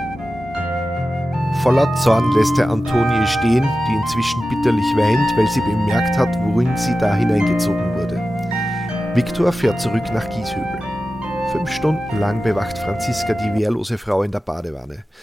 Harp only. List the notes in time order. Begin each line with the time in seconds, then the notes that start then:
Already playing: A#1 F2 D#3 G#3 C#4 C#5 F5 C#6 F6
0.18 G#3
0.55 F2 F5 F6
0.96 C3
1.34 D#3
1.69 A3 D#5 D#6
2.08 D4 D5 D6
2.48 A3
2.85 D#2 D#5 D#6
3.25 A#2
3.62 D#3 G5 G6
4.02 A#3
4.42 D4
4.80 A#3
5.14 A#1 A5 A6
5.53 F2
5.89 F3 A#5 A#6
6.27 A#3
6.65 A#1
7.03 D4 F4
7.39 A#1 C6 C7
7.78 A#2
8.16 G3
8.51 A#3 A#5 A#6
8.88 A#1 G5 G6
9.28 D#4 F4
9.63 F1 A#4 A#5
10.03 C2
10.43 G3
10.81 C4 D5 D6
11.22 D#4 C5 C6
11.68 C4
12.09 A#1 A#4 A#5
12.56 F2
12.99 A3
13.42 C4